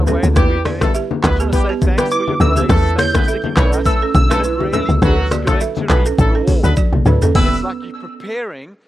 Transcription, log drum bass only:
0.00 0.17 D2 loud
0.23 0.38 D2 loud
0.36 0.82 E2 loud
1.24 1.60 D2 medium
2.40 2.63 D2 loud
2.69 3.16 E2 loud
3.57 4.03 B1 medium
4.15 4.61 B1 loud
4.60 4.83 C#2 medium
4.89 4.99 C#2 loud
5.02 5.48 D2 loud
5.90 6.13 B1 medium
6.19 6.42 A1 loud
6.64 6.74 D2 medium
6.93 7.03 B1 medium
7.06 7.19 D2 loud
7.35 7.62 E1 loud

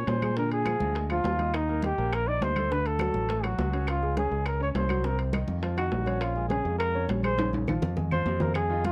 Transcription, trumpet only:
0.00 0.10 C#5 medium
0.09 0.37 C5 medium
0.38 0.51 A#4 medium
0.53 1.07 G#4 medium
1.12 1.57 F4 medium
1.55 1.84 D#4 medium
1.85 2.15 G4 medium
2.14 2.29 A#4 medium
2.28 2.44 D5 medium
2.43 2.73 C5 medium
2.72 2.88 B4 medium
2.87 3.46 A4 medium
3.44 3.88 F#4 medium
3.89 4.16 F4 medium
4.18 4.45 G#4 medium
4.47 4.60 A#4 medium
4.63 4.69 C#5 medium
4.77 5.08 C5 medium
5.06 5.20 A#4 medium
5.78 6.23 F#4 medium
6.22 6.49 F4 medium
6.50 6.77 G#4 medium
6.79 7.06 A#4 medium
7.24 7.51 C5 loud
8.12 8.44 C5 medium
8.42 8.55 A#4 medium
8.56 8.82 G#4 medium
8.86 8.92 F4 medium

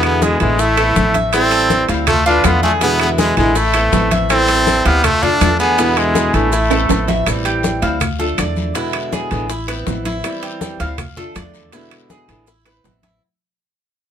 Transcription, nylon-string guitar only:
0.00 0.39 B2 medium
0.00 0.40 D3 medium
0.00 0.40 G#3 medium
0.00 0.40 B3 medium
0.00 0.39 E4 medium
0.40 0.58 D3 medium
0.40 0.59 G#3 medium
0.40 0.59 B3 medium
0.40 0.58 E4 medium
0.59 muted nylon-string guitar stroke medium
0.77 0.96 B3 medium
0.77 0.95 C4 medium
0.77 0.95 E4 medium
0.96 1.32 E3 medium
0.96 1.33 B3 medium
0.96 1.33 C4 medium
0.96 1.33 E4 medium
1.33 1.88 E3 medium
1.33 1.88 G3 medium
1.33 1.88 C4 medium
1.33 1.87 E4 medium
1.89 2.07 G3 medium
1.89 2.07 C4 medium
1.89 2.06 E4 medium
2.08 muted nylon-string guitar stroke medium
2.26 2.44 A3 medium
2.26 2.44 D4 medium
2.26 2.44 F4 medium
2.45 2.81 D3 medium
2.45 2.81 A3 medium
2.45 2.82 D4 medium
2.45 2.82 F4 medium
2.81 3.36 B2 medium
2.81 3.37 D3 medium
2.81 3.37 G#3 medium
2.81 3.36 B3 medium
2.81 3.36 E4 medium
3.37 3.56 D3 medium
3.37 3.55 G#3 medium
3.37 3.55 B3 medium
3.37 3.55 E4 medium
3.56 muted nylon-string guitar stroke medium
3.74 3.92 B3 medium
3.74 3.93 C4 medium
3.74 3.92 E4 medium
3.93 4.29 E3 medium
3.93 4.30 B3 medium
3.93 4.30 C4 medium
3.93 4.30 E4 medium
4.30 4.85 E3 medium
4.30 4.85 G3 medium
4.30 4.85 C4 medium
4.30 4.84 E4 medium
4.85 5.04 G3 medium
4.85 5.03 C4 medium
4.85 5.03 E4 medium
5.04 muted nylon-string guitar stroke medium
5.22 5.40 A3 medium
5.22 5.41 D4 medium
5.22 5.40 F4 medium
5.41 5.77 D3 medium
5.41 5.78 A3 medium
5.41 5.78 D4 medium
5.41 5.78 F4 medium
5.78 6.33 B2 medium
5.78 6.33 D3 medium
5.78 6.33 G#3 medium
5.78 6.33 B3 medium
5.78 6.32 E4 medium
6.33 6.52 D3 medium
6.33 6.52 G#3 medium
6.33 6.51 B3 medium
6.33 6.51 E4 medium
6.52 muted nylon-string guitar stroke medium
6.70 6.89 B3 medium
6.70 6.88 C4 medium
6.70 6.89 E4 medium
6.89 7.25 E3 medium
6.89 7.26 B3 medium
6.89 7.26 C4 medium
6.89 7.26 E4 medium
7.26 7.82 E3 medium
7.26 7.82 G3 medium
7.26 7.82 C4 medium
7.26 7.81 E4 medium
7.82 8.01 G3 medium
7.82 8.01 C4 medium
7.82 8.00 E4 medium
8.01 muted nylon-string guitar stroke medium
8.19 8.38 A3 medium
8.19 8.38 D4 medium
8.19 8.37 F4 medium
8.38 8.74 D3 medium
8.38 8.75 A3 medium
8.38 8.75 D4 medium
8.38 8.75 F4 medium
8.75 9.30 B2 medium
8.75 9.30 D3 medium
8.75 9.31 G#3 medium
8.75 9.30 B3 medium
8.75 9.30 E4 medium
9.31 9.49 D3 medium
9.31 9.49 G#3 medium
9.31 9.49 B3 medium
9.31 9.49 E4 medium
9.49 muted nylon-string guitar stroke medium
9.68 9.86 B3 medium
9.68 9.86 C4 medium
9.68 9.86 E4 medium
9.87 10.23 E3 medium
9.87 10.24 B3 medium
9.87 10.23 C4 medium
9.87 10.24 E4 medium
10.24 10.79 E3 medium
10.24 10.79 G3 medium
10.24 10.80 C4 medium
10.24 10.79 E4 medium
10.80 10.99 G3 medium
10.80 10.98 C4 medium
10.80 10.98 E4 medium
10.99 muted nylon-string guitar stroke medium
11.17 11.35 A3 medium
11.17 11.35 D4 medium
11.17 11.35 F4 medium
11.36 11.71 D3 medium
11.36 11.73 A3 medium
11.36 11.73 D4 medium
11.36 11.73 F4 medium
11.72 12.28 B2 medium
11.72 12.28 D3 medium
11.72 12.28 G#3 medium
11.72 12.28 B3 medium
11.72 12.27 E4 medium
12.28 12.47 D3 medium
12.28 12.47 G#3 medium
12.28 12.47 B3 medium
12.28 12.46 E4 medium
12.47 muted nylon-string guitar stroke medium
12.65 12.84 B3 medium
12.65 12.83 C4 medium
12.65 12.84 E4 medium
12.84 13.21 E3 medium
12.84 13.21 B3 medium
12.84 13.21 C4 medium
12.84 13.22 E4 medium

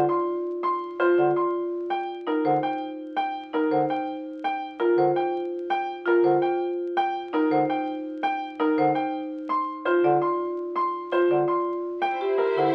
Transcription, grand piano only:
0.09 0.33 C6 medium
0.63 0.87 C6 medium
1.00 1.23 C5 medium
1.36 1.60 C6 medium
1.90 2.14 G5 medium
2.27 2.50 A#4 medium
2.63 2.86 G5 medium
3.17 3.40 G5 medium
3.54 3.77 A#4 medium
3.90 4.13 G5 medium
4.44 4.67 G5 medium
4.80 5.03 A#4 medium
5.16 5.39 G5 medium
5.70 5.94 G5 medium
6.07 6.30 A#4 medium
6.42 6.66 G5 medium
6.97 7.20 G5 medium
7.33 7.56 A#4 medium
7.70 7.93 G5 medium
8.23 8.47 G5 medium
8.60 8.83 A#4 medium
8.95 9.19 G5 medium
9.49 9.73 C6 medium
9.85 10.09 C5 medium
10.21 10.45 C6 medium
10.76 10.99 C6 medium
11.12 11.36 C5 medium
11.48 11.72 C6 medium
12.02 12.26 G5 medium
12.38 12.62 A#4 medium

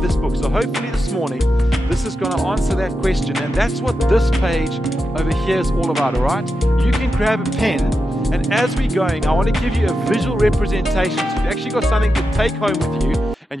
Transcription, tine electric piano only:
0.00 0.12 D#3 medium
0.00 0.09 A#3 medium
0.00 0.12 C#4 medium
0.00 0.12 G4 loud
0.08 2.34 C#3 medium
0.08 2.34 A#3 medium
0.08 2.36 F4 medium
0.08 2.35 C5 medium
2.37 2.66 C#3 medium
2.37 2.67 A#3 medium
2.37 2.67 C4 medium
2.37 2.67 D#4 loud
2.69 2.85 C#3 medium
2.69 2.85 A#3 medium
2.69 2.86 C4 medium
2.69 2.86 G4 medium
3.98 4.94 C#3 medium
3.98 4.95 A#3 medium
3.98 4.96 F4 loud
3.98 4.95 C5 medium
4.97 5.27 C#3 medium
4.97 5.28 A#3 medium
4.97 5.28 C4 medium
4.97 5.28 F4 medium
5.29 7.55 C#3 medium
5.29 7.56 A#3 medium
5.29 7.57 F4 medium
5.29 7.56 C5 medium
7.58 7.88 C#3 medium
7.58 7.89 A#3 medium
7.58 7.89 C4 medium
7.58 7.89 D#4 loud
7.91 8.07 C#3 medium
7.91 8.07 A#3 medium
7.91 8.08 C4 medium
7.91 8.08 G4 medium
9.21 9.84 C#3 medium
9.21 9.85 A#3 medium
9.21 9.85 F4 loud
9.21 9.85 C5 medium
9.86 10.01 C#3 medium
9.86 10.02 A#3 medium
9.86 10.02 C4 medium
9.86 10.02 F4 medium
10.05 10.49 C#3 medium
10.05 10.49 A#3 medium
10.05 10.50 F4 medium
10.05 10.50 C5 medium
10.51 12.77 D#3 medium
10.51 12.78 A#3 medium
10.51 12.78 C#4 medium
10.51 12.79 G4 medium
12.80 13.10 D#3 loud
12.80 13.10 A#3 medium
12.80 13.11 C#4 medium
12.80 13.11 F4 loud
13.12 13.28 D#3 medium
13.12 13.29 A#3 medium
13.12 13.29 C#4 medium
13.12 13.29 A#4 medium

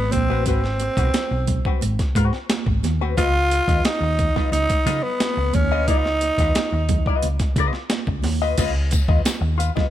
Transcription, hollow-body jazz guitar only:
0.30 0.45 C4 medium
0.30 0.45 F#4 medium
0.30 0.45 B4 medium
0.47 0.61 C4 medium
0.47 0.62 F#4 medium
0.47 0.62 B4 medium
0.64 muted hollow-body jazz guitar stroke soft
0.82 muted hollow-body jazz guitar stroke soft
0.97 1.10 C4 medium
0.97 1.09 F#4 medium
0.97 1.09 B4 medium
1.32 muted hollow-body jazz guitar stroke soft
1.66 1.81 C4 medium
1.66 1.81 F#4 medium
1.66 1.80 B4 medium
1.99 muted hollow-body jazz guitar stroke soft
2.16 2.36 C4 medium
2.16 2.33 F#4 medium
2.16 2.33 B4 loud
2.34 muted hollow-body jazz guitar stroke soft
2.50 muted hollow-body jazz guitar stroke soft
2.67 muted hollow-body jazz guitar stroke soft
3.01 3.16 C4 medium
3.01 3.16 F#4 medium
3.01 3.15 B4 medium
3.17 3.32 F4 medium
3.17 3.32 B4 medium
3.17 3.32 D#5 medium
3.35 muted hollow-body jazz guitar stroke medium
3.52 muted hollow-body jazz guitar stroke soft
3.68 3.80 F4 soft
3.68 3.80 B4 medium
3.68 3.80 D#5 medium
3.87 muted hollow-body jazz guitar stroke soft
4.04 muted hollow-body jazz guitar stroke medium
4.36 4.51 F4 medium
4.36 4.51 B4 medium
4.36 4.51 D#5 medium
4.70 muted hollow-body jazz guitar stroke soft
4.87 5.01 F4 medium
4.87 5.01 B4 medium
4.87 5.02 D#5 medium
5.04 muted hollow-body jazz guitar stroke soft
5.21 muted hollow-body jazz guitar stroke soft
5.38 muted hollow-body jazz guitar stroke soft
5.72 5.87 F4 medium
5.72 5.86 B4 medium
5.72 5.86 D#5 medium
5.88 6.08 F4 medium
5.88 6.06 B4 loud
5.88 6.05 D#5 medium
6.06 muted hollow-body jazz guitar stroke soft
6.23 muted hollow-body jazz guitar stroke soft
6.40 6.52 F4 medium
6.40 6.51 B4 medium
6.40 6.51 D#5 medium
6.57 muted hollow-body jazz guitar stroke soft
6.74 muted hollow-body jazz guitar stroke soft
7.07 7.28 F4 medium
7.07 7.27 B4 medium
7.07 7.27 D#5 medium
7.42 muted hollow-body jazz guitar stroke soft
7.58 7.77 F4 medium
7.58 7.74 B4 loud
7.58 7.74 D#5 loud
7.75 muted hollow-body jazz guitar stroke soft
7.92 muted hollow-body jazz guitar stroke soft
8.08 muted hollow-body jazz guitar stroke soft
8.42 8.57 F4 medium
8.42 8.56 B4 medium
8.42 8.56 D#5 medium
8.58 8.73 F4 medium
8.58 8.73 B4 medium
8.58 8.73 D#5 medium
8.92 muted hollow-body jazz guitar stroke soft
9.09 9.21 F4 medium
9.09 9.21 B4 medium
9.09 9.20 D#5 medium
9.42 muted hollow-body jazz guitar stroke soft
9.58 9.70 F4 medium
9.58 9.70 B4 medium
9.58 9.71 F5 medium
9.75 9.88 F4 soft
9.75 9.88 B4 medium
9.75 9.87 D#5 medium

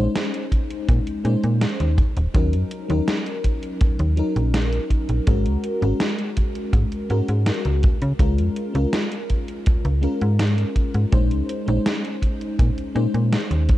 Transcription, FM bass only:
0.89 1.00 A#2 medium
1.25 1.36 A#2 medium
1.44 1.66 A#2 medium
1.80 2.02 D#2 medium
2.17 2.28 D#1 medium
2.35 2.55 D#2 loud
2.54 2.64 F#2 medium
2.90 3.01 D#2 loud
4.00 4.22 D#2 medium
4.36 4.79 A#1 medium
5.09 5.20 A#1 medium
5.28 5.47 G#1 loud
5.46 5.57 C#2 medium
5.82 5.93 G#1 loud
6.73 6.85 G#2 medium
7.10 7.22 G#2 medium
7.29 7.51 G#2 medium
7.65 7.88 C#2 medium
8.02 8.13 C#3 medium
8.19 8.40 C#2 medium
8.39 8.50 F2 medium
8.75 8.86 C#2 loud
9.85 10.07 C#2 medium
10.22 10.65 G#2 medium
10.95 11.06 G#2 medium
11.13 11.33 A#1 loud
11.32 11.42 C#2 medium
11.68 11.79 A#1 loud
12.59 12.70 A#2 medium
12.95 13.07 A#2 medium
13.14 13.36 A#2 medium
13.51 13.73 D#2 medium

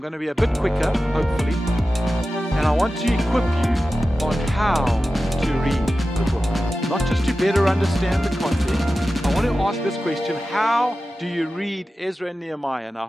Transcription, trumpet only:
0.95 1.39 A#4 medium
2.35 2.45 G4 medium
2.51 2.59 G4 medium
3.20 3.75 F4 loud
5.43 5.88 A4 medium
6.99 7.17 C5 medium
8.12 8.30 F5 medium
8.79 8.90 F5 medium
8.96 9.04 F5 medium

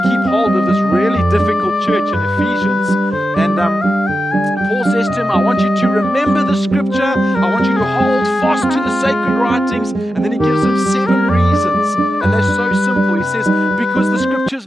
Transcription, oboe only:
0.00 0.29 F5 medium
0.28 1.19 D#5 medium
1.17 2.15 D5 medium
2.13 3.11 B4 medium
3.12 3.36 C5 soft
3.35 3.58 D5 soft
3.57 3.83 D#5 soft
3.82 4.08 F5 soft
4.06 4.33 G5 medium
4.32 4.56 G#5 soft
4.56 4.84 G5 soft
4.83 5.09 F5 soft
5.07 6.03 D#5 medium
6.02 6.64 D5 soft
6.91 7.36 C5 soft
7.35 7.78 A#4 soft
7.76 8.64 G#4 medium
8.62 8.71 F4 soft
8.70 8.77 D#4 soft
8.76 9.94 F4 medium
10.39 11.08 G4 medium
11.07 11.31 A#4 medium
11.29 12.23 D5 medium
12.21 13.16 B4 medium
13.17 14.18 B4 medium
14.17 14.49 C5 soft

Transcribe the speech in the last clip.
keep hold of this really difficult church in Ephesians. And um, Paul says to him, I want you to remember the scripture. I want you to hold fast to the sacred writings. And then he gives them seven reasons. And they're so simple. He says, because the scriptures